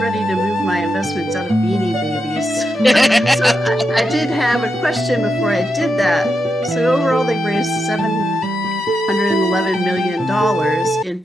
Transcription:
Already playing: nylon-string guitar G2 B4, violin A5
0.14 nylon-string guitar C5
0.37 nylon-string guitar B4
0.59 nylon-string guitar D4
0.81 nylon-string guitar B4
1.03 nylon-string guitar D3, violin G5
1.27 nylon-string guitar B4
1.49 nylon-string guitar A2, violin F#5
1.72 nylon-string guitar C5
1.94 nylon-string guitar D5
2.15 nylon-string guitar C5
2.36 nylon-string guitar D4, violin E5
2.57 nylon-string guitar C5
2.79 nylon-string guitar A3, violin D5
3.01 nylon-string guitar C5
3.22 nylon-string guitar B2
3.44 nylon-string guitar G4
3.66 nylon-string guitar A4
3.88 nylon-string guitar G4
4.09 nylon-string guitar D4, violin F#5
4.32 nylon-string guitar G4
4.53 nylon-string guitar B3
4.74 nylon-string guitar G4
4.95 nylon-string guitar B2, violin E5
5.17 nylon-string guitar D4
5.38 nylon-string guitar E4
5.59 nylon-string guitar G4
5.80 nylon-string guitar D4, violin D5
6.02 nylon-string guitar G4
6.24 nylon-string guitar B3
6.45 nylon-string guitar G4
6.62 violin F#5
6.68 nylon-string guitar E3, violin E5
6.88 nylon-string guitar G4
7.11 nylon-string guitar A4, violin G5
7.32 nylon-string guitar G4
7.55 nylon-string guitar E4
7.76 nylon-string guitar G4
7.98 nylon-string guitar G3, violin A5
8.20 nylon-string guitar G4
8.42 nylon-string guitar G3, violin B5
8.64 nylon-string guitar G4
8.87 nylon-string guitar A4
9.08 nylon-string guitar G4
9.30 nylon-string guitar E4
9.52 nylon-string guitar G4
9.74 nylon-string guitar G3, violin G5
9.97 nylon-string guitar G4
10.17 nylon-string guitar C3, violin A5
10.41 nylon-string guitar A4
10.63 nylon-string guitar B4
10.84 nylon-string guitar A4

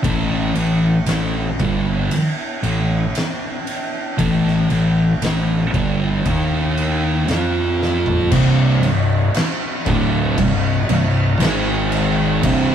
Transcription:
0.03 fingered electric bass A1, distorted electric guitar A2 E3 A3, kick, ride
0.55 fingered electric bass A1, distorted electric guitar A2 E3, ride
1.06 fingered electric bass A1, distorted electric guitar A2 E3, snare, ride
1.59 fingered electric bass G1, distorted electric guitar G2 D3 G3, kick, ride
2.11 ride
2.63 fingered electric bass A1, distorted electric guitar A2 E3, ride
3.15 snare, ride
3.67 ride
4.18 fingered electric bass A1, distorted electric guitar A2 E3 A3, kick, ride
4.48 snare
4.69 fingered electric bass A1, distorted electric guitar A2 E3, ride
5.21 fingered electric bass A1, distorted electric guitar A2 E3, snare, ride
5.73 fingered electric bass G1, distorted electric guitar G2 D3 G3, kick, ride
6.24 fingered electric bass D#2, distorted electric guitar D#3 A#3 D#4, kick, ride
6.77 ride
7.27 fingered electric bass F2, distorted electric guitar F3 C4 F4, snare, ride
7.83 snare
8.06 floor tom
8.30 fingered electric bass C1, distorted electric guitar C2 G2 C3, kick, crash
8.82 fingered electric bass C1, distorted electric guitar C2 G2, crash
9.34 snare, crash
9.85 fingered electric bass D1, distorted electric guitar D2 A2 D3, kick, crash
10.37 fingered electric bass C1, distorted electric guitar C2 G2, kick, crash
10.88 fingered electric bass C1, distorted electric guitar C2 G2, crash
11.39 fingered electric bass G#1, distorted electric guitar G#2 D#3 G#3, snare, crash
11.92 crash
12.42 fingered electric bass C1, distorted electric guitar C2 G2 C3, kick, crash

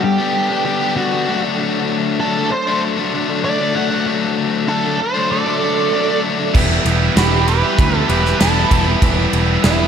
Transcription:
Already playing: overdriven electric guitar G2, tonewheel organ G3 B3 D4 A4
0.02 lead electric guitar G4, muted overdriven electric guitar stroke
0.18 overdriven electric guitar G3 B3 D4
0.49 overdriven electric guitar G3 B3 D4
0.65 overdriven electric guitar D3 G3 B3 D4, lead electric guitar G4
0.81 overdriven electric guitar G3 B3 D4
0.96 overdriven electric guitar G2 D3 G3 B3 D4, lead electric guitar F#4
1.12 overdriven electric guitar G3 B3 D4
1.27 overdriven electric guitar D3 F#3 A3 D4, tonewheel organ F#3 A3 D4 A4
1.42 overdriven electric guitar F#3 A3 D4
1.58 overdriven electric guitar D3 F#3 A3 D4
2.20 overdriven electric guitar D3 F#3 A3 D4, lead electric guitar A4
2.36 overdriven electric guitar F#3 A3 D4
2.52 lead electric guitar C5, muted overdriven electric guitar stroke
2.67 overdriven electric guitar F#3 A3 D4
2.98 overdriven electric guitar F#3 A3 D4
3.13 overdriven electric guitar D3 F#3 A3 D4
3.28 overdriven electric guitar F#3 A3 D4
3.44 overdriven electric guitar D3 F#3 A3 D4, lead electric guitar D5
3.59 overdriven electric guitar F#3 A3 D4
3.75 overdriven electric guitar D3 F#3 A3 D4, tonewheel organ F#3 A3 D4 A4, lead electric guitar F#5
3.90 overdriven electric guitar F#3 A3 D4
4.06 overdriven electric guitar D3 F#3 A3 D4
4.67 overdriven electric guitar D3 F#3 A3 D4, lead electric guitar A4
4.84 overdriven electric guitar F#3 A3 D4
4.99 lead electric guitar C5, muted overdriven electric guitar stroke
5.14 overdriven electric guitar F#3 A3 D4
5.31 lead electric guitar A4 D5
5.46 overdriven electric guitar F#3 A3 D4
5.61 overdriven electric guitar D3 F#3 A3 D4
5.76 overdriven electric guitar F#3 A3 D4
5.92 overdriven electric guitar D3 F#3 A3 D4
6.08 overdriven electric guitar F#3 A3 D4
6.23 overdriven electric guitar D3 F#3 A3 D4
6.39 overdriven electric guitar F#3 A3 D4
6.54 picked electric bass E1, overdriven electric guitar E3 G3 B3 E4, tonewheel organ G3 B3 E4 B4, distorted electric guitar G4, kick, crash
6.85 picked electric bass E1, distorted electric guitar E3 B3 E4 G4, snare, ride
7.15 picked electric bass E1, overdriven electric guitar E3 G3 B3 E4, lead electric guitar E4 G4, distorted electric guitar G4, snare, ride
7.31 overdriven electric guitar G3 B3 E4
7.46 distorted electric guitar E3 B3 E4 G4, lead electric guitar G4 B4, muted overdriven electric guitar stroke, ride
7.63 overdriven electric guitar G3 B3 E4, muted distorted electric guitar stroke
7.79 picked electric bass D2, kick, ride
7.92 overdriven electric guitar B3 E4, lead electric guitar F4, distorted electric guitar G4
7.97 overdriven electric guitar G3, lead electric guitar A4
8.08 picked electric bass E1, overdriven electric guitar E3 G3 B3 E4, lead electric guitar G4 B4, distorted electric guitar G4, ride
8.24 overdriven electric guitar B3 E4, muted distorted electric guitar stroke, snare
8.28 overdriven electric guitar G3
8.39 picked electric bass E1, overdriven electric guitar E3 G3 B3 E4, lead electric guitar E4 A4, distorted electric guitar G4, snare, ride
8.55 overdriven electric guitar G3 B3 E4
8.69 picked electric bass E1, overdriven electric guitar E3 G3 B3 E4, distorted electric guitar G4, kick, ride
8.84 overdriven electric guitar B3 E4, distorted electric guitar G4
8.89 overdriven electric guitar G3
9.00 picked electric bass E1, overdriven electric guitar E3 G3 B3 E4, tonewheel organ G3 B3 E4 B4, distorted electric guitar G4, kick, ride
9.32 picked electric bass E1, distorted electric guitar E3 B3 E4 G4, ride
9.63 picked electric bass E1, overdriven electric guitar E3 G3 B3 E4, lead electric guitar B3 E4, distorted electric guitar G4, snare, ride
9.79 overdriven electric guitar G3 B3 E4

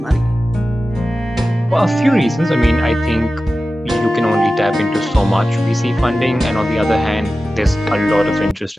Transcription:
Already playing: steel-string acoustic guitar D#3 A#3
0.10 upright bass A#1, steel-string acoustic guitar A#2, mandolin F4, kick, closed hi-hat
0.53 steel-string acoustic guitar G#3, closed hi-hat
0.94 steel-string acoustic guitar F3, cello A#3, mandolin D#4, closed hi-hat
1.37 upright bass A#2, steel-string acoustic guitar A#2, mandolin F4, snare, closed hi-hat
1.70 cello C#4
1.75 cello D4, mandolin G4, closed hi-hat
1.80 steel-string acoustic guitar C3
2.18 cello A#3, mandolin G#4, closed hi-hat
2.22 steel-string acoustic guitar D3
2.39 cello D#4
2.63 upright bass D#2, steel-string acoustic guitar D#3, kick, closed hi-hat
3.05 steel-string acoustic guitar D#4, closed hi-hat
3.46 steel-string acoustic guitar A#3, mandolin D#4, kick, closed hi-hat
3.88 upright bass D#3, steel-string acoustic guitar D#4, cello F4, mandolin F4, snare, closed hi-hat
4.30 steel-string acoustic guitar F4, mandolin G4, closed hi-hat
4.72 cello D#4, steel-string acoustic guitar F4, mandolin G#4, snare
4.94 snare
5.07 cello C4
5.14 upright bass A#2, steel-string acoustic guitar A#2, cello C#4, mandolin F4, kick, crash
5.37 steel-string acoustic guitar A#3
5.57 steel-string acoustic guitar F3 C#4, ride
5.79 steel-string acoustic guitar A#3
5.98 steel-string acoustic guitar F2, mandolin D#4, cello F4, kick, ride
6.20 steel-string acoustic guitar C#4
6.39 upright bass D#2, steel-string acoustic guitar D#3, cello D#4, mandolin F4, snare, ride
6.62 steel-string acoustic guitar D#4
6.81 steel-string acoustic guitar A#3 G4, mandolin G4, ride
7.03 steel-string acoustic guitar D#4
7.23 steel-string acoustic guitar A#2, mandolin G#4, ride
7.45 steel-string acoustic guitar G4
7.58 cello C#4
7.65 upright bass G#1, steel-string acoustic guitar G#2, cello D#4, mandolin F4, kick, ride
7.86 steel-string acoustic guitar C4
8.07 steel-string acoustic guitar D#3 D#4, ride
8.28 steel-string acoustic guitar C4
8.48 steel-string acoustic guitar G#2

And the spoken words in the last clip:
money? Well, a few reasons. I mean, I think you can only tap into so much VC funding. And on the other hand, there's a lot of interest